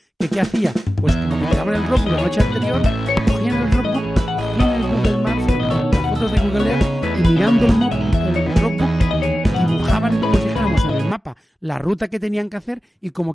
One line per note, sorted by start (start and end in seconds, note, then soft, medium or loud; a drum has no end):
0.20 snare medium
0.32 snare medium
0.43 snare medium
0.54 snare medium
0.64 snare medium
0.75 snare medium
0.87 mid tom medium
0.98 mid tom medium
1.07 2.83 E2 medium
1.07 1.43 E2 medium
1.07 1.30 E5 medium
1.07 kick loud
1.07 closed hi-hat medium
1.30 1.74 D#4 soft
1.30 1.42 C#5 medium
1.30 closed hi-hat medium
1.41 1.59 E3 medium
1.41 1.51 B4 medium
1.51 1.95 G#4 medium
1.51 1.74 C#5 medium
1.51 kick loud
1.51 snare loud
1.51 closed hi-hat medium
1.74 2.01 E2 medium
1.74 3.50 E3 medium
1.74 2.86 D#4 soft
1.74 1.85 B4 medium
1.74 closed hi-hat medium
1.85 1.95 G#4 medium
1.95 2.17 G#4 soft
1.95 2.06 B4 medium
1.95 kick medium
1.95 snare soft
1.95 closed hi-hat medium
2.06 2.25 D#2 medium
2.06 2.17 D#5 medium
2.18 2.61 G#4 medium
2.18 2.40 C#5 medium
2.18 closed hi-hat medium
2.39 2.67 G#2 medium
2.39 2.84 B2 medium
2.39 2.86 B4 medium
2.39 2.51 B4 medium
2.39 kick medium
2.39 snare medium
2.39 closed hi-hat medium
2.52 2.63 F#5 medium
2.62 2.81 G#4 medium
2.62 2.84 D#5 medium
2.62 closed hi-hat medium
2.73 2.82 E2 medium
2.83 3.17 A1 medium
2.83 4.57 A2 medium
2.83 3.07 E5 medium
2.83 kick loud
2.83 closed hi-hat medium
3.06 3.51 C#4 medium
3.06 3.19 C#5 medium
3.06 closed hi-hat medium
3.17 3.44 A2 medium
3.17 3.29 B4 medium
3.27 3.93 G#4 medium
3.27 3.51 C#5 medium
3.27 kick loud
3.27 snare loud
3.27 closed hi-hat medium
3.50 3.68 C#2 medium
3.50 4.15 E3 medium
3.50 4.59 C#4 medium
3.50 3.63 B4 medium
3.50 closed hi-hat medium
3.63 3.74 G#4 medium
3.72 4.16 B4 soft
3.72 3.84 B4 medium
3.72 kick loud
3.72 closed hi-hat medium
3.83 4.05 A2 medium
3.83 3.96 D#5 medium
3.94 4.38 G#4 medium
3.94 4.18 C#5 medium
3.94 closed hi-hat medium
4.05 4.23 A1 medium
4.16 4.57 E3 medium
4.16 4.61 B4 medium
4.16 4.28 B4 medium
4.16 kick medium
4.16 snare loud
4.16 closed hi-hat medium
4.28 4.38 F#5 medium
4.38 4.56 A1 medium
4.38 4.58 G#4 medium
4.38 4.59 D#5 medium
4.38 closed hi-hat soft
4.59 4.93 B1 loud
4.59 5.91 B2 medium
4.59 5.26 D#4 soft
4.59 4.82 F#4 medium
4.59 5.03 A4 medium
4.59 4.84 D#5 medium
4.59 kick medium
4.59 closed hi-hat medium
4.82 5.26 F#4 soft
4.82 4.94 C#5 medium
4.82 closed hi-hat soft
4.92 5.10 B2 medium
4.92 5.04 B4 medium
5.04 5.48 A4 medium
5.04 5.26 C#5 medium
5.04 kick medium
5.04 snare loud
5.04 closed hi-hat medium
5.26 5.53 B1 medium
5.26 6.40 D#4 medium
5.26 6.34 F#4 medium
5.26 5.38 B4 medium
5.26 closed hi-hat medium
5.38 5.48 A4 medium
5.48 5.70 B4 soft
5.48 5.59 B4 medium
5.48 kick medium
5.48 closed hi-hat medium
5.60 5.77 A1 medium
5.60 5.70 D#5 medium
5.70 5.92 A4 medium
5.70 5.92 C#5 medium
5.70 closed hi-hat medium
5.92 6.19 D#2 medium
5.92 6.36 B2 medium
5.92 6.03 B4 medium
5.92 6.15 B4 medium
5.92 kick medium
5.92 snare loud
5.92 closed hi-hat medium
6.04 6.14 F#5 medium
6.14 6.34 A4 medium
6.14 6.37 D#5 medium
6.14 closed hi-hat medium
6.26 6.34 B1 medium
6.37 6.70 C#2 medium
6.37 7.03 C#3 medium
6.37 6.59 E5 medium
6.37 kick medium
6.37 closed hi-hat medium
6.59 7.03 B3 soft
6.59 6.70 C#5 medium
6.59 closed hi-hat medium
6.69 6.96 C#3 medium
6.69 6.81 B4 medium
6.81 7.47 D#4 medium
6.81 7.03 C#5 medium
6.81 kick loud
6.81 snare loud
6.81 closed hi-hat medium
7.02 7.20 E2 medium
7.02 8.78 E3 medium
7.02 7.14 A3 soft
7.02 7.15 B4 medium
7.02 closed hi-hat medium
7.14 8.13 B3 soft
7.14 7.25 G#4 medium
7.25 7.36 B4 medium
7.25 7.69 B4 soft
7.25 kick medium
7.25 snare soft
7.25 closed hi-hat medium
7.36 7.60 C#3 medium
7.36 7.47 D#5 medium
7.47 7.58 C#4 medium
7.47 7.70 C#5 medium
7.47 closed hi-hat medium
7.58 7.76 C#2 medium
7.58 7.90 D#4 soft
7.69 8.10 G#2 medium
7.69 8.57 G#4 soft
7.69 7.80 B4 medium
7.69 kick medium
7.69 snare medium
7.69 closed hi-hat medium
7.81 7.91 F#5 medium
7.90 8.09 B1 medium
7.90 8.01 C#4 soft
7.90 8.13 E5 medium
7.90 closed hi-hat medium
8.01 8.12 D#4 soft
8.12 9.89 E2 medium
8.12 8.48 E2 loud
8.12 8.36 E5 medium
8.12 kick loud
8.12 closed hi-hat medium
8.34 8.79 D#4 soft
8.34 8.46 C#5 medium
8.34 closed hi-hat soft
8.46 8.64 E3 medium
8.46 8.57 B4 medium
8.56 9.01 G#4 soft
8.56 8.80 C#5 medium
8.56 kick loud
8.56 snare loud
8.56 closed hi-hat medium
8.78 9.06 E2 medium
8.78 10.54 E3 medium
8.78 9.92 D#4 medium
8.78 8.90 B4 medium
8.78 closed hi-hat medium
8.90 9.00 G#4 medium
9.00 9.22 G#4 soft
9.00 9.12 B4 medium
9.00 kick loud
9.00 closed hi-hat medium
9.11 9.30 D#2 medium
9.11 9.22 D#5 medium
9.22 9.68 G#4 medium
9.22 9.44 C#5 medium
9.22 closed hi-hat medium
9.44 9.72 G#2 medium
9.44 9.89 B2 medium
9.44 9.56 B4 medium
9.44 9.92 B4 medium
9.44 kick loud
9.44 snare medium
9.44 closed hi-hat medium
9.54 9.66 F#5 medium
9.66 9.88 G#4 medium
9.66 9.88 D#5 medium
9.66 closed hi-hat medium
9.79 9.88 E2 medium
9.88 10.22 A1 medium
9.88 11.12 A2 medium
9.88 10.10 E5 medium
9.88 kick medium
9.88 closed hi-hat medium
10.10 10.55 C#4 soft
10.10 10.22 C#5 medium
10.10 closed hi-hat soft
10.22 10.49 A2 medium
10.22 10.34 B4 medium
10.33 10.98 G#4 medium
10.33 10.55 C#5 medium
10.33 kick loud
10.33 snare loud
10.33 closed hi-hat medium
10.55 10.73 C#2 medium
10.55 11.12 E3 medium
10.55 11.12 C#4 medium
10.55 10.67 B4 medium
10.55 closed hi-hat medium
10.67 10.78 G#4 medium
10.77 11.12 B4 soft
10.77 10.89 B4 medium
10.77 kick loud
10.77 closed hi-hat medium
10.89 11.10 A2 medium
10.89 10.99 D#5 medium
10.99 11.12 G#4 medium
10.99 11.12 C#5 medium
10.99 closed hi-hat medium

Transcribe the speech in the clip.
que ¿qué hacía? Pues como que te daban el roadbook la noche anterior, cogían el roadbook, cogían el Google Maps, el Google- las fotos de Google Earth y mirando el, mop- el roadbook dibujaban como si dijéramos en el mapa la ruta que tenían que hacer y como